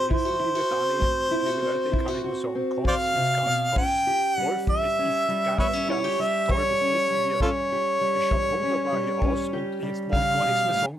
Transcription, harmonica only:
0.12 C5
2.88 C5 D5 F5
3.78 G5
4.36 F#5
4.70 E5
5.59 B4 C#5 E5
5.90 C#5
6.21 E5
6.52 C#5
7.42 F4 A4 C#5
10.12 F5

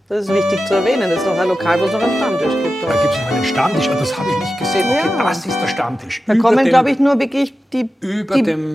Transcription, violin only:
0.29 D5
0.57 E5
0.72 F#5
0.95 E5
1.16 D5
1.45 B4
1.59 C5
1.88 D5
2.00 E5
2.22 D5
2.43 C5
2.65 A4
2.87 D5
3.14 E5
3.31 F#5
3.55 E5
3.75 D5
4.04 C5
4.17 B4
4.41 F#5
4.62 G5
5.49 G5

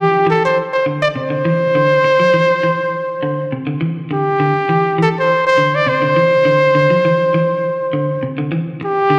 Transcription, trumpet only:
Already playing: G4
0.30 A4
0.45 C5
0.73 C5
1.02 D5
1.17 C5
4.13 G4
5.02 A4
5.19 C5
5.47 C5
5.75 D5
5.89 C5
8.85 G4

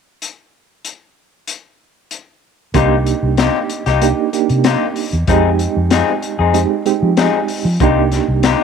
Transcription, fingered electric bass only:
2.74 C2
3.23 C2
3.86 C2
4.50 C3
5.13 E2
5.28 F2
5.77 F2
6.39 F2
7.02 F3
7.65 F3
7.81 C2
8.28 C2

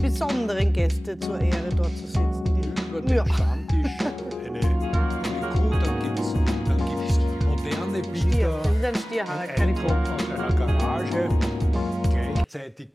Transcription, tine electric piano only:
Already playing: D#2 F#3 G#3 C#4 F#4
1.20 D#2 F#3 G#3 C#4 F#4
2.14 D#2 F#3 G#3 C#4 F#4
3.68 G#5
3.88 F#5
4.00 F4 G#4 C#5
4.18 F#4 A#4
4.31 F4 G#4
4.49 D#4 F#4
4.61 D#2 F#3 A#3 C#4 F4
4.92 D#2 F3 A#3 C#4 F4
5.00 F#3
5.24 F#4 A#4
5.43 F4 G#4
5.55 D#4 F#4
5.72 D#4
5.85 G#2 A#3 B3 C#4 D#4 F#4
6.16 G#2 A#3 B3 C#4 D#4 F4
6.78 F#2 G#3 A#3 C#4 F4
9.56 D#2 F#3 A#3 C#4 F4
9.87 D#2 F3 A#3 C#4 F4
9.94 F#3
10.19 F#4 A#4
10.38 F4 G#4
10.50 D#4 F#4
10.67 D#4
10.80 G#2 A#3 B3 C#4 D#4 F#4
11.10 G#2 A#3 B3 C#4 D#4 F4
11.73 F#2 G#3 A#3 C#4 F4
12.35 F#2 G#3 A#3 C#4 F4

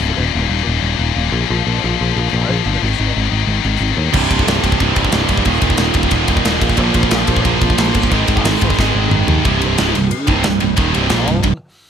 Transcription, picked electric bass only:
0.00 C#1
0.18 D#1
0.35 D#1
0.49 D#1
0.67 D#1
0.82 D#1
0.99 D#1
1.16 D#1
1.32 A#1
1.50 A#1
1.67 A#1
1.84 A#1
2.01 A#1
2.16 A#1
2.33 A#1
2.49 A#1
2.66 G1
2.83 G#1
3.00 G#1
3.17 G#1
3.32 G#1
3.47 G#1
3.65 G#1
3.80 G#1
3.97 D#2
4.15 C1
4.31 C1
4.47 C1
4.64 C1
4.80 C1
4.97 C1
5.13 C1
5.29 D1
5.46 D#1
5.62 D#1
5.78 D#1
5.96 D#1
6.12 D#1
6.28 D#1
6.45 D#1
6.62 A#1
6.78 A#1
6.94 A#1
7.12 A#1
7.28 A#1
7.45 A#1
7.62 A#1
7.79 A#1
7.96 G1
8.12 G#1
8.28 G#1
8.44 G#1
8.62 G#1
8.79 G#1
8.95 G#1
9.10 G#1
9.27 D#2
9.46 C1
9.79 C#1
9.96 C1
10.28 C1
10.47 C1
10.62 C1
10.78 D#1
10.95 C1
11.11 A#1
11.28 C1
11.44 C1

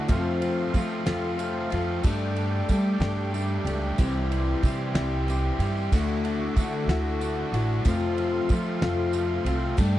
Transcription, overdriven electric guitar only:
0.07 F2 C3 F3 A3 C4 F4
0.41 F3 A3 C4 F4
0.73 F3 A3 C4 F4
1.06 F3 A3 C4 F4
1.38 F3 A3 C4 F4
1.71 F3 A3 C4 F4
2.03 G3 A3 D4
2.07 G4
2.36 A3 D4 G4
2.69 G3 A3 D4 G4
3.01 A3 D4 G4
3.33 G3 A3 D4 G4
3.66 A3 D4 G4
3.99 C3 E3 G3 C4 G4
4.30 G3 C4 G4
4.64 E3 G3 C4 G4
4.95 G3 C4 G4
5.27 E3 G3 C4 G4
5.60 G3 C4 G4
5.92 D3 A3 D4 F#4
6.22 A3 D4 F#4
6.55 D3 A3 D4 F#4
6.88 A3 D4 F#4
7.20 D3 A3 D4 F#4
7.52 A3 D4 F#4
7.85 F2 C3 F3 A3 C4 F4
8.17 F3 A3 C4 F4
8.50 F3 A3 C4 F4
8.82 F3 A3 C4 F4
9.12 F3 A3 C4 F4
9.45 F3 A3 C4 F4
9.77 G3 A3 D4 G4

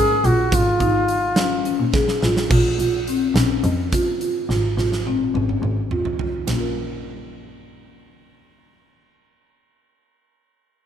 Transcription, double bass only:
Already playing: G#2
0.24 A#1
0.52 G#1
0.80 G#1
1.80 A#2
2.23 A1
2.51 A#1
2.79 A#1
3.35 A#1
3.64 F2
4.49 G#1
4.78 G#1
5.35 G#1
5.63 G#1
6.47 A#1

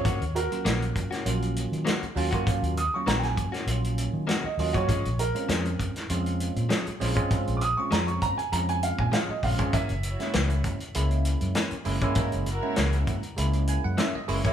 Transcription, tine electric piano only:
0.51 F#3 A#3 C#4 F4
1.25 F#3 A#3 C#4 F4
2.16 F#3 A#3 C#4 F4
2.34 F#3 A#3 C#4 F4
2.95 F#3 A#3 C#4 F4
3.69 F#3 A#3 C#4 F4
4.59 F#3 A#3 C#4 F4
4.75 F#3 A#3 C#4 F4
5.34 G#3 C4 C#4 F4
6.10 G#3 C4 C#4 F4
7.00 G#3 C4 C#4 F4
7.16 G#3 C4 C#4 F4
7.78 G#3 C4 C#4 F4
8.52 G#3 C4 C#4 F4
9.43 G#3 C4 C#4 F4
9.58 G#3 C4 C#4 F4
10.19 G#3 A#3 C#4 E4
10.95 G#3 A#3 C#4 E4
11.85 G#3 A#3 C#4 E4
12.02 G#3 A#3 C#4 E4
12.63 G#3 A#3 C#4 E4
13.37 G#3 A#3 C#4 E4
13.69 G#5
13.84 F#5
13.99 E5
14.15 D#5
14.28 G#3 A#3 C#4 E4 C#5
14.45 G#3 A#3 C#4 E4

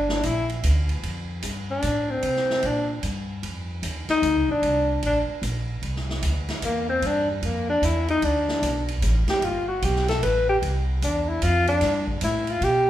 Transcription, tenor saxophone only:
Already playing: D4
0.25 E4
1.71 D4
2.10 C4
2.66 D4
4.10 D#4
4.51 D4
5.06 D4
6.65 A#3
6.90 C4
7.06 D4
7.31 G3
7.44 A#3
7.70 D4
7.85 E4
8.10 D#4
8.24 D4
9.30 G4
9.44 F4
9.68 F#4
9.84 G4
10.09 A4
10.23 B4
10.49 G4
11.04 D4
11.29 E4
11.44 F4
11.68 D4
12.24 E4
12.51 F4
12.64 G4

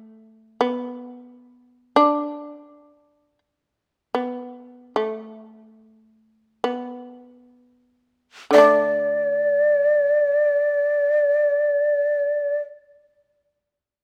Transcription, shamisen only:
Already playing: A3
0.61 B3
1.96 D4
4.15 B3
4.96 A3
6.64 B3
8.51 D3 A3
8.58 D4

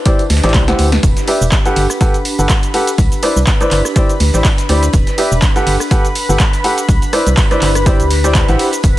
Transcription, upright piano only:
0.06 E4 G4 C5 D5
0.44 E4 G4 C5 D5
0.68 E4 G4 C5 F#5
1.28 G4 B4 D5 E5
1.66 G4 A4 B4 F#5
2.01 G4 A4 B4 F#5
2.39 G4 A4 B4 F#5
2.74 G4 A4 B4 F#5
3.23 E4 B4 C5 D5
3.61 E4 B4 C5 D5
3.96 E4 G4 C5 D5
4.34 E4 G4 C5 D5
4.69 E4 G4 C5 D5
5.18 G4 B4 D5 E5
5.56 G4 A4 B4 F#5
5.91 G4 A4 B4 F#5
6.29 G4 A4 B4 F#5
6.64 G4 A4 B4 F#5
7.13 E4 B4 C5 D5
7.51 E4 B4 C5 D5
7.86 E4 G4 C5 D5
8.24 E4 G4 C5 D5
8.48 E4 G4 C5 F#5

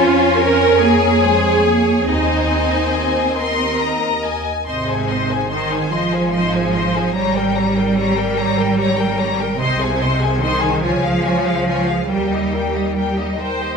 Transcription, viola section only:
Already playing: F4
0.38 A#4
0.81 G#4
2.10 D#4
4.69 C5
4.89 G#4
5.11 C5
5.32 G#4
5.54 C5
5.75 G#4
5.94 C5
6.15 G#4
6.36 C5
6.56 G#4
6.77 C5
6.97 G#4
7.16 G4
7.38 A#4
7.58 G4
7.78 A#4
7.98 G4
8.17 A#4
8.37 G4
8.57 A#4
8.78 G4
8.99 A#4
9.18 G4
9.39 A#4
9.61 C5
9.79 G#4
9.99 C5
10.20 G#4
10.41 C5
10.61 G#4
10.83 F4
11.04 G#4
11.25 F4
11.46 G#4
11.67 F4
11.89 G#4
12.11 G4
12.32 D#4
12.53 G4
12.75 D#4
12.96 G4
13.17 D#4
13.38 C5

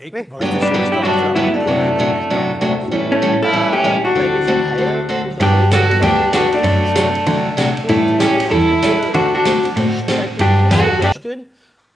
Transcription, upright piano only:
0.39 G2 G3 A3 B3
0.44 F#4
1.66 F#2 F#3 A3 C4 E4
2.45 F#5
2.52 E5
2.60 D5
2.68 C5
2.75 A4
2.83 F#4
2.88 A2 E3 B3 C#4
2.93 G3
3.72 A3 C#4 E4 A4
4.15 D2 D3 C4 E4 F#4
5.91 G3 B3 D4 F#4
7.89 A3 C#4 E4 G4
9.45 A3 C4 D4 F#4

